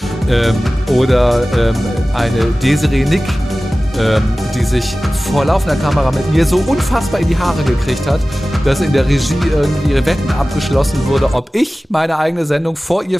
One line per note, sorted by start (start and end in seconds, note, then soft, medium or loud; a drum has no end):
0.00 0.18 A#2 medium
0.00 0.18 D3 medium
0.00 0.18 G3 medium
0.00 3.68 D4 medium
0.00 0.17 F#4 medium
0.00 0.18 G4 medium
0.00 0.17 A4 loud
0.11 0.19 A1 medium
0.11 closed hi-hat soft
0.11 shaker soft
0.22 3.69 A2 medium
0.22 3.69 D3 medium
0.22 3.69 F#3 medium
0.22 3.69 F#4 medium
0.22 0.49 D5 medium
0.22 0.49 F#5 loud
0.22 kick loud
0.22 closed hi-hat medium
0.22 ride medium
0.22 shaker soft
0.33 0.41 G1 medium
0.33 closed hi-hat soft
0.44 0.52 G1 medium
0.44 open hi-hat loud
0.44 mid tom medium
0.44 ride medium
0.44 shaker medium
0.55 0.63 G1 medium
0.55 0.82 F#4 medium
0.55 0.82 D5 medium
0.55 closed hi-hat medium
0.55 shaker soft
0.66 kick loud
0.66 clap loud
0.66 closed hi-hat medium
0.66 ride medium
0.66 shaker soft
0.76 0.85 G1 medium
0.76 closed hi-hat medium
0.87 0.96 G2 loud
0.87 1.06 D5 medium
0.87 1.06 F#5 medium
0.87 open hi-hat loud
0.87 ride medium
0.87 shaker medium
0.98 1.07 G1 medium
0.98 closed hi-hat soft
0.98 shaker soft
1.09 1.37 D5 medium
1.09 1.37 F#5 loud
1.09 kick loud
1.09 closed hi-hat medium
1.09 ride medium
1.09 shaker soft
1.20 1.29 G1 medium
1.20 closed hi-hat medium
1.31 1.40 G1 loud
1.31 open hi-hat loud
1.31 ride medium
1.31 shaker medium
1.37 closed hi-hat medium
1.42 1.51 G1 medium
1.42 1.61 D5 medium
1.42 1.61 F#5 medium
1.42 closed hi-hat medium
1.42 shaker soft
1.53 kick loud
1.53 clap loud
1.53 closed hi-hat medium
1.53 ride medium
1.53 shaker soft
1.64 1.73 G1 medium
1.64 1.92 D5 medium
1.64 1.92 F#5 loud
1.64 closed hi-hat soft
1.64 shaker soft
1.75 1.84 G2 loud
1.75 open hi-hat loud
1.75 mid tom medium
1.75 ride medium
1.75 shaker medium
1.86 1.94 G1 medium
1.86 closed hi-hat soft
1.86 shaker soft
1.97 2.25 D5 medium
1.97 2.25 F#5 loud
1.97 kick loud
1.97 closed hi-hat medium
1.97 ride medium
1.97 shaker soft
2.08 2.16 G1 medium
2.08 closed hi-hat medium
2.19 2.27 G1 medium
2.19 open hi-hat loud
2.19 mid tom medium
2.19 ride medium
2.19 shaker medium
2.30 2.38 G1 medium
2.30 2.58 F#4 medium
2.30 2.58 D5 loud
2.30 closed hi-hat medium
2.30 shaker soft
2.41 kick loud
2.41 clap loud
2.41 closed hi-hat medium
2.41 ride medium
2.41 shaker soft
2.52 2.60 G1 medium
2.52 closed hi-hat medium
2.63 2.71 G2 loud
2.63 2.81 D5 medium
2.63 2.81 F#5 medium
2.63 open hi-hat loud
2.63 ride medium
2.63 shaker medium
2.73 2.82 G1 medium
2.73 closed hi-hat soft
2.73 shaker soft
2.85 3.12 D5 medium
2.85 3.12 F#5 loud
2.85 kick loud
2.85 closed hi-hat medium
2.85 ride medium
2.85 shaker soft
2.95 3.04 G1 medium
2.95 closed hi-hat medium
2.95 mid tom medium
3.06 3.15 G1 loud
3.06 open hi-hat loud
3.06 ride medium
3.06 shaker medium
3.12 closed hi-hat medium
3.17 3.26 G1 medium
3.17 3.36 D5 medium
3.17 3.36 F#5 medium
3.17 closed hi-hat medium
3.17 shaker soft
3.28 kick loud
3.28 clap loud
3.28 closed hi-hat medium
3.28 ride medium
3.28 shaker soft
3.39 3.48 G1 medium
3.39 3.67 D5 medium
3.39 3.67 F#5 loud
3.39 closed hi-hat medium
3.39 mid tom medium
3.39 shaker soft
3.50 3.59 G2 loud
3.50 open hi-hat loud
3.50 ride medium
3.50 shaker medium
3.61 3.70 G1 medium
3.61 closed hi-hat medium
3.61 shaker soft
3.72 7.19 A#2 medium
3.72 7.19 D#3 medium
3.72 11.38 G3 medium
3.72 10.69 D#4 medium
3.72 11.38 G4 medium
3.72 4.00 D#5 medium
3.72 4.00 G5 loud
3.72 kick loud
3.72 closed hi-hat medium
3.72 ride medium
3.72 shaker soft
3.83 3.92 G1 medium
3.83 closed hi-hat medium
3.94 4.03 G1 medium
3.94 open hi-hat loud
3.94 mid tom medium
3.94 ride medium
3.94 shaker medium
4.05 4.14 G1 medium
4.05 4.33 D#5 medium
4.05 4.33 F#5 medium
4.05 closed hi-hat medium
4.05 shaker soft
4.16 kick loud
4.16 clap loud
4.16 closed hi-hat medium
4.16 ride medium
4.16 shaker soft
4.27 4.35 G1 medium
4.27 closed hi-hat medium
4.38 4.46 G2 loud
4.38 4.56 D#5 medium
4.38 4.56 G5 medium
4.38 open hi-hat loud
4.38 ride medium
4.38 shaker medium
4.49 4.57 G1 medium
4.49 closed hi-hat medium
4.49 shaker soft
4.60 4.88 D#5 medium
4.60 4.88 G5 loud
4.60 kick loud
4.60 closed hi-hat medium
4.60 ride medium
4.60 shaker soft
4.71 4.79 G1 medium
4.71 closed hi-hat medium
4.82 4.90 G1 loud
4.82 open hi-hat loud
4.82 ride medium
4.82 shaker medium
4.87 closed hi-hat medium
4.93 5.01 G1 medium
4.93 5.11 D#5 medium
4.93 5.11 G5 medium
4.93 closed hi-hat medium
4.93 shaker soft
5.03 kick loud
5.03 clap loud
5.03 closed hi-hat medium
5.03 ride medium
5.03 shaker soft
5.14 5.23 G1 medium
5.14 5.42 G5 medium
5.14 5.42 A#5 loud
5.14 closed hi-hat medium
5.14 shaker soft
5.25 5.34 G2 loud
5.25 open hi-hat medium
5.25 mid tom medium
5.25 ride medium
5.25 shaker medium
5.36 5.45 G1 medium
5.36 closed hi-hat medium
5.36 shaker soft
5.47 5.75 G4 medium
5.47 5.75 D#5 loud
5.47 kick loud
5.47 closed hi-hat medium
5.47 ride medium
5.47 shaker soft
5.58 5.67 G1 medium
5.58 closed hi-hat medium
5.58 shaker soft
5.69 5.78 G1 loud
5.69 open hi-hat loud
5.69 mid tom medium
5.69 ride medium
5.69 shaker medium
5.80 5.89 G1 medium
5.80 6.08 A#4 medium
5.80 6.08 D5 medium
5.80 closed hi-hat medium
5.80 shaker soft
5.91 kick loud
5.91 clap loud
5.91 closed hi-hat medium
5.91 ride medium
5.91 shaker soft
6.02 6.11 G1 medium
6.02 closed hi-hat medium
6.02 shaker soft
6.13 6.22 G2 medium
6.13 6.32 G4 medium
6.13 6.32 D#5 medium
6.13 open hi-hat loud
6.13 ride medium
6.13 shaker medium
6.24 6.33 G1 medium
6.24 closed hi-hat medium
6.24 shaker soft
6.35 6.63 G4 medium
6.35 6.63 D#5 loud
6.35 kick loud
6.35 closed hi-hat medium
6.35 ride medium
6.35 shaker soft
6.46 6.54 G1 medium
6.46 closed hi-hat medium
6.46 mid tom medium
6.46 shaker soft
6.57 6.65 G1 loud
6.57 open hi-hat loud
6.57 ride medium
6.57 shaker medium
6.62 closed hi-hat medium
6.68 6.76 G1 medium
6.68 6.86 D#4 medium
6.68 6.86 C5 medium
6.68 closed hi-hat medium
6.68 mid tom medium
6.68 shaker soft
6.79 kick loud
6.79 clap loud
6.79 closed hi-hat medium
6.79 ride medium
6.79 shaker soft
6.90 6.98 G1 medium
6.90 7.17 G4 medium
6.90 7.17 A#4 loud
6.90 closed hi-hat medium
6.90 mid tom medium
6.90 shaker soft
7.01 7.09 G1 loud
7.01 open hi-hat medium
7.01 ride medium
7.01 shaker medium
7.12 7.20 A1 medium
7.12 closed hi-hat medium
7.12 shaker soft
7.22 10.69 C3 medium
7.22 10.69 D#3 medium
7.22 7.50 C5 medium
7.22 7.50 D#5 loud
7.22 kick loud
7.22 closed hi-hat medium
7.22 crash medium
7.22 ride medium
7.22 shaker soft
7.34 7.42 G1 medium
7.34 closed hi-hat medium
7.45 7.53 G1 medium
7.45 open hi-hat loud
7.45 mid tom medium
7.45 ride medium
7.45 shaker medium
7.55 7.64 G1 medium
7.55 7.83 A#4 medium
7.55 7.83 D5 loud
7.55 closed hi-hat medium
7.55 shaker soft
7.66 kick loud
7.66 clap loud
7.66 closed hi-hat medium
7.66 ride medium
7.66 shaker soft
7.77 7.86 G1 medium
7.77 closed hi-hat medium
7.88 7.97 G2 loud
7.88 8.07 C5 medium
7.88 8.07 D#5 medium
7.88 open hi-hat loud
7.88 ride medium
7.88 shaker medium
7.99 8.08 G1 medium
7.99 closed hi-hat medium
7.99 shaker soft
8.10 8.38 C5 medium
8.10 8.38 D#5 medium
8.10 kick loud
8.10 closed hi-hat medium
8.10 ride medium
8.10 shaker soft
8.21 8.30 G1 medium
8.21 closed hi-hat medium
8.32 8.41 G1 loud
8.32 open hi-hat loud
8.32 ride medium
8.32 shaker medium
8.38 closed hi-hat medium
8.43 8.52 G1 medium
8.43 8.61 C5 medium
8.43 8.62 D#5 medium
8.43 closed hi-hat medium
8.43 shaker soft
8.54 kick loud
8.54 clap loud
8.54 closed hi-hat medium
8.54 ride medium
8.54 shaker soft
8.65 8.73 G1 medium
8.65 8.93 D#5 medium
8.65 8.93 G5 loud
8.65 closed hi-hat medium
8.65 shaker soft
8.76 8.84 G2 loud
8.76 open hi-hat loud
8.76 mid tom medium
8.76 ride medium
8.76 shaker medium
8.87 8.95 G1 medium
8.87 closed hi-hat medium
8.87 shaker soft
8.98 9.25 C5 medium
8.98 9.25 D#5 loud
8.98 kick loud
8.98 closed hi-hat medium
8.98 ride medium
8.98 shaker soft
9.09 9.17 G1 medium
9.09 closed hi-hat medium
9.20 9.28 G1 medium
9.20 open hi-hat loud
9.20 mid tom medium
9.20 ride medium
9.20 shaker medium
9.30 9.39 G1 loud
9.30 9.58 A#4 medium
9.30 9.58 D5 loud
9.30 closed hi-hat medium
9.30 shaker soft
9.41 kick loud
9.41 clap loud
9.41 closed hi-hat medium
9.41 ride medium
9.41 shaker soft
9.52 9.61 G1 medium
9.52 closed hi-hat medium
9.63 9.72 G2 loud
9.63 9.82 C5 medium
9.63 9.82 D#5 medium
9.63 open hi-hat loud
9.63 ride medium
9.63 shaker medium
9.74 9.83 G1 medium
9.74 closed hi-hat medium
9.74 shaker soft
9.85 10.13 C5 medium
9.85 10.13 D#5 loud
9.85 kick loud
9.85 closed hi-hat medium
9.85 ride medium
9.85 shaker soft
9.96 10.05 G1 medium
9.96 closed hi-hat medium
9.96 mid tom medium
10.07 10.16 G1 loud
10.07 open hi-hat loud
10.07 ride medium
10.07 shaker medium
10.13 closed hi-hat medium
10.18 10.27 G1 loud
10.18 10.37 C5 medium
10.18 10.37 D#5 medium
10.18 closed hi-hat medium
10.18 shaker soft
10.29 kick loud
10.29 clap loud
10.29 closed hi-hat medium
10.29 ride medium
10.29 shaker soft
10.40 10.49 G1 medium
10.40 10.68 D#5 medium
10.40 10.68 G5 loud
10.40 closed hi-hat medium
10.40 mid tom medium
10.40 shaker soft
10.51 10.60 G2 loud
10.51 open hi-hat loud
10.51 ride medium
10.51 shaker medium
10.62 10.70 G1 medium
10.62 closed hi-hat medium
10.62 shaker soft
10.73 11.38 A#2 medium
10.73 11.38 D3 medium
10.73 11.38 D4 medium
10.73 11.01 A#4 medium
10.73 11.01 D5 loud
10.73 kick loud
10.73 closed hi-hat medium
10.73 ride medium
10.73 shaker soft
10.84 10.92 G1 medium
10.84 closed hi-hat soft
10.95 11.03 G1 loud
10.95 open hi-hat loud
10.95 mid tom medium
10.95 ride medium
10.95 shaker medium
11.06 11.14 G1 medium
11.06 11.33 A4 medium
11.06 11.33 C5 loud
11.06 closed hi-hat medium
11.06 shaker soft
11.17 kick loud
11.17 clap loud
11.17 closed hi-hat medium
11.17 ride medium
11.17 shaker soft
11.28 11.36 G1 medium
11.28 closed hi-hat medium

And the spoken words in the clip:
Ähm, oder ähm, eine Desiree Nick, ähm, die sich vor laufender Kamera mit mir so unfassbar in die Haare gekriegt hat, dass in der Regie irgendwie Wetten abgeschlossen wurde, ob ich meine eigene Sendung vor ihr